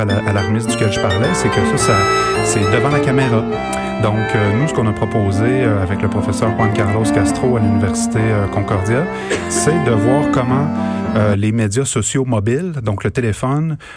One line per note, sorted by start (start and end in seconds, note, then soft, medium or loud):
0.00 0.10 A2 medium
0.00 0.13 E4 soft
0.00 0.13 A4 soft
0.00 0.13 A#4 soft
0.10 0.66 A2 medium
0.10 0.38 A4 medium
0.10 0.18 A6 medium
0.25 0.48 A4 medium
0.38 0.48 G4 medium
0.38 0.54 A#4 soft
0.38 0.46 G6 medium
0.54 0.68 A4 medium
0.67 1.22 A#2 medium
0.67 0.76 F4 medium
0.67 1.26 D5 medium
0.67 0.95 F6 medium
0.82 1.04 G4 medium
0.95 1.02 G4 medium
0.95 1.10 A4 soft
0.95 1.01 G6 loud
1.10 1.24 G4 medium
1.10 1.16 A#4 medium
1.10 1.16 A#6 loud
1.24 1.78 C2 medium
1.24 1.54 A4 medium
1.24 1.80 C5 medium
1.24 1.32 A6 loud
1.38 1.60 G4 medium
1.52 1.81 G4 medium
1.52 1.66 A4 medium
1.52 1.60 G6 medium
1.66 1.80 G4 medium
1.79 2.33 A#1 medium
1.79 2.35 E4 loud
1.79 2.37 G4 medium
1.79 2.36 E6 loud
1.93 2.15 G4 medium
2.06 2.21 A4 medium
2.20 2.35 G4 medium
2.34 2.90 A1 medium
2.34 2.63 F4 medium
2.34 3.54 A4 medium
2.34 2.62 F6 loud
2.49 2.72 F4 medium
2.62 2.91 E4 medium
2.62 2.78 G4 medium
2.62 2.70 E6 medium
2.78 2.92 F4 medium
2.91 3.50 A#1 medium
2.91 3.00 D4 medium
2.91 2.99 D6 medium
3.06 3.30 F4 medium
3.21 3.54 A#3 medium
3.21 3.37 G4 soft
3.21 3.29 A#5 loud
3.37 3.53 F4 medium
3.51 4.72 C2 medium
3.51 4.14 G3 medium
3.51 4.08 E5 medium
3.51 4.12 G5 medium
3.69 3.93 E4 soft
3.84 3.99 F4 soft
4.00 4.24 E4 soft
4.14 4.39 G3 soft
4.14 4.63 A4 medium
4.14 4.46 G5 medium
4.30 4.54 E4 soft
4.45 4.69 C4 soft
4.45 4.74 E5 medium
4.60 4.75 E4 soft
4.60 4.76 G4 medium
4.74 5.85 F2 soft
4.74 5.89 A3 soft
4.74 5.31 F4 medium
4.74 5.89 F5 soft
5.04 5.50 C3 soft
5.32 5.77 C4 soft
5.32 5.77 D4 medium
5.61 5.89 A3 soft
5.75 5.90 C4 medium
5.88 6.43 G2 medium
5.88 6.43 A#3 medium
5.88 6.46 C4 medium
5.88 6.47 E5 soft
6.17 6.42 C4 soft
6.17 6.43 E4 soft
6.44 6.99 F2 medium
6.44 7.00 A3 medium
6.44 6.50 F4 medium
6.44 7.00 F5 medium
6.59 6.72 G4 medium
6.72 6.98 C4 soft
6.72 6.86 F4 medium
6.72 6.98 F4 soft
6.88 6.93 E4 medium
7.01 8.12 D2 medium
7.01 7.53 A#3 medium
7.01 7.31 D4 medium
7.01 7.53 F5 medium
7.28 7.74 D3 soft
7.28 7.43 C4 medium
7.43 7.49 A3 medium
7.57 8.17 A#3 medium
7.57 8.14 A#3 medium
7.57 8.03 D4 soft
7.57 8.15 F5 medium
7.85 8.15 A#3 soft
8.14 8.73 C2 medium
8.14 8.74 G3 soft
8.14 8.77 C4 medium
8.14 8.77 F5 soft
8.45 8.72 F4 soft
8.45 8.72 G4 soft
8.75 9.32 C2 soft
8.75 9.13 G3 soft
8.75 9.23 A4 medium
8.75 9.14 E5 soft
9.04 9.31 E4 soft
9.04 9.31 G4 soft
9.21 9.34 G4 medium
9.34 10.45 F2 medium
9.34 10.45 A3 medium
9.34 9.92 F4 medium
9.34 9.65 F5 medium
9.64 10.10 C3 soft
9.64 9.94 G5 medium
9.92 10.37 D4 medium
9.92 10.38 F4 soft
9.92 10.50 A5 medium
10.21 10.49 C4 soft
10.36 10.51 C4 medium
10.48 11.03 G2 medium
10.48 10.58 G3 medium
10.48 11.05 A#3 medium
10.48 11.36 E5 medium
10.77 11.07 G3 medium
10.77 11.02 E4 soft
10.77 11.02 G4 medium
11.04 11.36 F2 medium
11.04 11.36 A3 medium
11.32 11.36 F4 medium